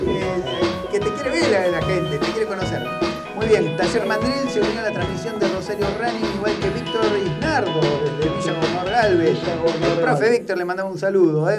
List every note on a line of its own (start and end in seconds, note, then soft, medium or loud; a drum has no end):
0.05 0.22 E3 soft
0.05 0.22 G#3 soft
0.05 0.21 B3 medium
0.05 0.21 E4 soft
0.05 0.15 B4 medium
0.05 0.23 B4 medium
0.05 0.15 E5 medium
0.05 0.16 F#5 medium
0.21 0.37 B1 medium
0.21 0.46 B2 medium
0.21 0.46 F#3 medium
0.21 0.46 B3 medium
0.21 0.45 D#4 medium
0.21 0.44 F#4 medium
0.21 0.36 B4 loud
0.21 0.29 C#5 medium
0.21 0.36 D#5 medium
0.21 0.36 F#5 loud
0.21 kick loud
0.21 open hi-hat medium
0.44 0.61 B3 soft
0.44 0.61 D#4 soft
0.44 0.62 F#4 soft
0.44 0.55 B4 medium
0.44 0.91 C#5 medium
0.44 0.55 D#5 medium
0.44 0.55 F#5 medium
0.60 0.77 F#2 medium
0.60 0.85 F#3 medium
0.60 0.86 B3 medium
0.60 0.85 D#4 medium
0.60 0.84 F#4 medium
0.60 0.75 B4 medium
0.60 0.76 D#5 medium
0.60 0.76 F#5 medium
0.60 snare loud
0.60 open hi-hat soft
0.84 1.01 B3 soft
0.84 1.01 D#4 medium
0.84 1.02 F#4 medium
0.84 0.95 B4 medium
0.84 0.95 D#5 medium
0.84 0.95 F#5 medium
0.91 1.02 B4 medium
1.00 1.17 G#2 medium
1.00 1.25 B2 medium
1.00 1.26 F#3 medium
1.00 1.26 B3 medium
1.00 1.25 D#4 medium
1.00 1.23 F#4 medium
1.00 1.15 B4 loud
1.00 1.16 D#5 medium
1.00 1.27 D#5 medium
1.00 1.16 F#5 loud
1.00 kick loud
1.00 open hi-hat soft
1.24 1.36 E2 medium
1.24 1.41 B3 soft
1.24 1.41 D#4 soft
1.24 1.41 F#4 medium
1.24 1.35 B4 medium
1.24 1.67 B4 loud
1.24 1.35 D#5 medium
1.24 1.36 F#5 medium
1.40 1.57 G#2 loud
1.40 1.65 F#3 medium
1.40 1.66 B3 medium
1.40 1.65 D#4 medium
1.40 1.64 F#4 medium
1.40 1.55 B4 medium
1.40 1.56 D#5 medium
1.40 1.56 F#5 medium
1.40 snare loud
1.40 open hi-hat soft
1.65 1.80 B3 soft
1.65 1.80 D#4 soft
1.65 1.81 F#4 medium
1.65 1.75 B4 medium
1.65 1.82 C#5 medium
1.65 1.75 D#5 medium
1.65 1.76 F#5 medium
1.80 1.97 B1 medium
1.80 2.05 B2 medium
1.80 2.05 F#3 medium
1.80 2.06 B3 medium
1.80 2.05 D#4 medium
1.80 2.04 F#4 medium
1.80 1.95 B4 loud
1.80 1.96 D#5 medium
1.80 2.05 D#5 loud
1.80 1.96 F#5 loud
1.80 kick loud
1.80 open hi-hat medium
2.05 2.21 B3 soft
2.05 2.21 D#4 soft
2.05 2.22 F#4 medium
2.05 2.15 B4 medium
2.05 2.15 D#5 medium
2.05 2.61 D#5 medium
2.05 2.16 F#5 medium
2.05 muted upright bass stroke medium
2.21 2.37 D#2 loud
2.21 2.45 F#3 medium
2.21 2.46 B3 medium
2.21 2.46 D#4 medium
2.21 2.44 F#4 medium
2.21 2.36 B4 medium
2.21 2.36 D#5 medium
2.21 2.37 A5 medium
2.21 snare loud
2.21 open hi-hat soft
2.45 2.56 F#2 medium
2.45 2.60 B3 soft
2.45 2.61 D#4 medium
2.45 2.61 F#4 medium
2.45 2.55 B4 medium
2.45 2.56 D#5 medium
2.45 2.56 F#5 medium
2.60 2.77 A2 loud
2.60 2.85 B2 medium
2.60 2.86 F#3 medium
2.60 2.86 B3 medium
2.60 2.85 D#4 medium
2.60 2.84 F#4 medium
2.60 2.75 B4 loud
2.60 2.76 D#5 medium
2.60 2.85 F#5 loud
2.60 2.76 F#5 loud
2.60 kick loud
2.60 open hi-hat medium
2.85 3.00 B3 soft
2.85 3.01 D#4 soft
2.85 3.01 F#4 medium
2.85 2.95 B4 medium
2.85 3.27 D#5 loud
2.85 2.95 D#5 medium
2.85 2.96 F#5 medium
2.85 muted upright bass stroke medium
3.00 3.17 D#2 medium
3.00 3.25 F#3 medium
3.00 3.25 D#4 medium
3.00 3.16 B4 medium
3.00 3.16 D#5 medium
3.00 3.17 G#5 medium
3.00 snare loud
3.00 open hi-hat medium
3.25 3.41 B3 soft
3.25 3.42 D#4 soft
3.25 3.41 F#4 medium
3.25 3.30 G#4 medium
3.25 3.35 B4 medium
3.25 3.35 D#5 medium
3.25 3.36 F#5 medium
3.25 muted upright bass stroke medium
3.41 3.57 E1 medium
3.41 3.65 E2 medium
3.41 3.66 B2 medium
3.41 3.66 E3 medium
3.41 3.66 B3 loud
3.41 3.65 E4 medium
3.41 3.64 G#4 medium
3.41 3.56 B4 loud
3.41 3.64 B4 loud
3.41 3.56 E5 medium
3.41 3.57 G#5 loud
3.41 kick loud
3.41 open hi-hat medium
3.65 3.80 E3 soft
3.65 3.80 B3 soft
3.65 3.81 E4 medium
3.65 3.82 G#4 medium
3.65 3.75 B4 medium
3.65 4.07 B4 medium
3.65 3.75 E5 medium
3.65 3.76 G#5 medium
3.65 muted upright bass stroke medium
3.81 3.97 B1 medium
3.81 4.05 E3 medium
3.81 4.06 B3 medium
3.81 4.06 E4 medium
3.81 4.05 G#4 medium
3.81 3.96 B4 medium
3.81 3.96 E5 medium
3.81 3.97 G#5 medium
3.81 snare loud
3.81 open hi-hat medium
4.05 4.21 E3 soft
4.05 4.21 B3 soft
4.05 4.21 E4 medium
4.05 4.22 G#4 medium
4.05 4.15 B4 medium
4.05 4.43 C#5 loud
4.05 4.16 E5 medium
4.05 4.16 G#5 medium
4.05 muted upright bass stroke medium
4.21 4.37 C#2 medium
4.21 4.46 E2 medium
4.21 4.46 B2 medium
4.21 4.46 E3 loud
4.21 4.45 B3 medium
4.21 4.45 E4 medium
4.21 4.44 G#4 loud
4.21 4.36 B4 medium
4.21 4.37 E5 medium
4.21 4.37 G#5 loud
4.21 kick loud
4.21 open hi-hat soft
4.45 4.56 A1 medium
4.45 4.60 E3 soft
4.45 4.61 B3 medium
4.45 4.61 E4 medium
4.45 4.61 G#4 medium
4.45 4.55 B4 medium
4.45 4.83 B4 loud
4.45 4.56 E5 medium
4.45 4.56 G#5 medium
4.61 4.77 C#2 medium
4.61 4.86 E3 medium
4.61 4.86 B3 medium
4.61 4.86 E4 medium
4.61 4.85 G#4 medium
4.61 4.76 B4 medium
4.61 4.76 E5 medium
4.61 4.77 F#5 medium
4.61 snare loud
4.61 open hi-hat soft
4.85 5.00 E3 soft
4.85 5.01 B3 soft
4.85 5.01 E4 medium
4.85 5.01 G#4 medium
4.85 4.95 B4 medium
4.85 5.01 B4 medium
4.85 4.95 E5 medium
4.85 4.96 G#5 medium
4.85 muted upright bass stroke medium
5.01 5.17 E1 medium
5.01 5.25 E2 medium
5.01 5.26 B2 medium
5.01 5.26 E3 medium
5.01 5.26 B3 medium
5.01 5.25 E4 loud
5.01 5.25 G#4 medium
5.01 5.16 B4 loud
5.01 6.18 E5 medium
5.01 5.16 E5 medium
5.01 5.16 G#5 loud
5.01 kick loud
5.01 open hi-hat medium
5.25 5.40 E3 soft
5.25 5.41 B3 soft
5.25 5.42 E4 soft
5.25 5.42 G#4 medium
5.25 5.35 B4 medium
5.25 5.35 E5 medium
5.25 5.36 G#5 medium
5.41 5.57 G#1 medium
5.41 5.66 E3 medium
5.41 5.66 B3 medium
5.41 5.66 E4 medium
5.41 5.64 G#4 medium
5.41 5.56 B4 medium
5.41 5.56 E5 medium
5.41 5.57 B5 medium
5.41 snare loud
5.41 open hi-hat soft
5.65 5.76 B1 loud
5.65 5.82 E3 medium
5.65 5.82 B3 medium
5.65 5.82 E4 medium
5.65 5.82 G#4 medium
5.65 5.75 B4 loud
5.65 5.75 E5 medium
5.65 5.76 G#5 loud
5.81 5.97 D2 medium
5.81 6.06 E2 medium
5.81 6.06 B2 medium
5.81 6.06 E3 medium
5.81 6.06 B3 loud
5.81 6.05 E4 medium
5.81 6.04 G#4 loud
5.81 5.96 B4 loud
5.81 5.96 E5 loud
5.81 5.97 G#5 loud
5.81 kick loud
5.81 snare medium
6.05 6.20 E3 medium
6.05 6.21 B3 medium
6.05 6.22 E4 medium
6.05 6.22 G#4 medium
6.05 6.15 B4 medium
6.05 6.16 E5 medium
6.05 6.16 G#5 loud
6.05 muted upright bass stroke medium
6.05 snare medium
6.21 6.37 C#2 medium
6.21 6.46 E3 medium
6.21 6.46 B3 medium
6.21 6.45 E4 medium
6.21 6.45 G#4 medium
6.21 6.36 B4 medium
6.21 6.36 E5 medium
6.21 6.37 B5 loud
6.21 snare medium
6.45 6.61 E3 soft
6.45 6.62 B3 medium
6.45 6.62 E4 soft
6.45 6.62 G#4 medium
6.45 6.55 B4 medium
6.45 6.55 E5 medium
6.45 6.56 G#5 loud
6.45 snare loud
6.60 6.84 E1 medium
6.60 6.86 E2 medium
6.60 6.86 B2 medium
6.60 6.86 E3 medium
6.60 6.86 B3 medium
6.60 6.86 E4 medium
6.60 6.85 G#4 loud
6.60 6.76 B4 loud
6.60 6.76 E5 loud
6.60 6.77 G#5 loud
6.60 kick loud
6.60 ride medium
6.85 7.02 E3 soft
6.85 7.02 B3 soft
6.85 7.02 E4 soft
6.85 7.02 G#4 medium
6.85 6.95 B4 medium
6.85 7.44 B4 medium
6.85 6.95 E5 medium
6.85 6.96 G#5 medium
6.85 ride medium
7.00 7.24 G#1 loud
7.00 7.26 E2 medium
7.00 7.26 B2 medium
7.00 7.27 E3 medium
7.00 7.26 B3 medium
7.00 7.26 E4 loud
7.00 7.25 G#4 medium
7.00 7.16 B4 medium
7.00 7.16 E5 medium
7.00 7.17 G#5 medium
7.00 snare medium
7.00 ride medium
7.24 7.41 E3 soft
7.24 7.41 B3 soft
7.24 7.42 E4 medium
7.24 7.42 G#4 medium
7.24 7.35 B4 medium
7.24 7.35 E5 medium
7.24 7.36 G#5 medium
7.24 muted upright bass stroke medium
7.24 kick medium
7.24 ride medium
7.41 7.64 A1 medium
7.41 7.66 E3 medium
7.41 7.66 B3 medium
7.41 7.65 E4 medium
7.41 7.67 G#4 medium
7.41 7.64 G#4 medium
7.41 7.56 B4 medium
7.41 7.56 E5 medium
7.41 7.57 G#5 medium
7.41 kick loud
7.41 ride medium
7.65 7.82 E3 soft
7.65 7.82 B3 soft
7.65 7.82 E4 medium
7.65 7.82 G#4 medium
7.65 7.75 B4 loud
7.65 7.82 B4 medium
7.65 7.75 E5 medium
7.65 7.76 G#5 loud
7.65 muted upright bass stroke medium
7.65 ride medium
7.81 8.04 E1 loud
7.81 8.06 E2 medium
7.81 8.06 B2 medium
7.81 8.06 E3 medium
7.81 8.06 B3 medium
7.81 8.05 E4 medium
7.81 8.04 G#4 medium
7.81 7.96 B4 loud
7.81 8.23 B4 medium
7.81 7.96 E5 medium
7.81 7.97 G#5 loud
7.81 snare loud
7.81 ride medium
8.05 8.21 E3 soft
8.05 8.22 B3 soft
8.05 8.22 E4 soft
8.05 8.22 G#4 medium
8.05 8.15 B4 medium
8.05 8.16 E5 medium
8.05 8.16 G#5 medium
8.05 muted upright bass stroke medium
8.05 ride medium
8.21 8.44 E1 loud
8.21 8.46 E2 medium
8.21 8.46 B2 medium
8.21 8.46 E3 medium
8.21 8.46 B3 medium
8.21 8.46 E4 medium
8.21 8.45 G#4 medium
8.21 8.36 B4 loud
8.21 8.45 C#5 loud
8.21 8.36 E5 medium
8.21 8.37 G#5 loud
8.21 kick loud
8.21 ride medium
8.45 8.62 E3 soft
8.45 8.62 B3 soft
8.45 8.62 E4 medium
8.45 8.62 G#4 medium
8.45 8.55 B4 medium
8.45 8.56 E5 medium
8.45 8.63 E5 medium
8.45 8.56 G#5 medium
8.45 ride medium
8.61 8.84 G#1 medium
8.61 8.86 E2 medium
8.61 8.87 B2 medium
8.61 8.87 E3 medium
8.61 8.87 B3 medium
8.61 8.86 E4 loud
8.61 8.85 G#4 medium
8.61 8.76 B4 medium
8.61 8.76 E5 medium
8.61 8.77 G#5 medium
8.61 8.88 G#5 loud
8.61 snare loud
8.61 ride medium
8.85 9.01 E3 soft
8.85 9.02 B3 soft
8.85 9.03 E4 soft
8.85 9.02 G#4 medium
8.85 8.95 B4 medium
8.85 8.96 E5 medium
8.85 9.03 F#5 loud
8.85 8.96 G#5 medium
8.85 muted upright bass stroke medium
8.85 kick medium
8.85 ride medium
9.02 9.24 A1 medium
9.02 9.26 E3 medium
9.02 9.27 B3 medium
9.02 9.26 E4 medium
9.02 9.25 G#4 medium
9.02 9.16 B4 medium
9.02 9.17 E5 medium
9.02 9.63 E5 medium
9.02 9.17 G#5 medium
9.02 kick loud
9.02 ride medium
9.26 9.41 E3 soft
9.26 9.41 B3 medium
9.26 9.42 E4 medium
9.26 9.42 G#4 medium
9.26 9.36 B4 loud
9.26 9.36 E5 medium
9.26 9.37 G#5 loud
9.26 muted upright bass stroke medium
9.26 ride medium
9.41 9.65 E1 medium
9.41 9.66 E2 medium
9.41 9.66 B2 medium
9.41 9.66 E3 medium
9.41 9.66 B3 medium
9.41 9.66 E4 medium
9.41 9.64 G#4 medium
9.41 9.57 B4 loud
9.41 9.57 E5 medium
9.41 9.58 G#5 loud
9.41 snare medium
9.65 9.82 E3 soft
9.65 9.82 B3 soft
9.65 9.83 E4 medium
9.65 9.82 G#4 medium
9.65 9.76 B4 medium
9.65 9.76 E5 medium
9.65 9.76 G#5 loud
9.65 muted upright bass stroke medium
9.65 snare loud
9.82 10.05 E1 loud
9.82 10.01 E2 medium
9.82 10.02 B2 medium
9.82 10.02 E3 medium
9.82 10.02 B3 loud
9.82 10.02 E4 medium
9.82 10.03 G#4 medium
9.82 10.05 B4 medium
9.82 10.05 E5 medium
9.82 10.05 G#5 medium
9.82 kick loud
9.82 snare loud
9.82 china medium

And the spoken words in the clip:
que, que te quiere ver la, la gente, te quiere conocer. Muy bien, Taller Mandril se unió a la transmisión de Rosario Running, igual que Víctor Isnardo, desde Villa Gobernador Galvez. Villa Gobernador El profe. Víctor le mandaba un saludo, ¿eh?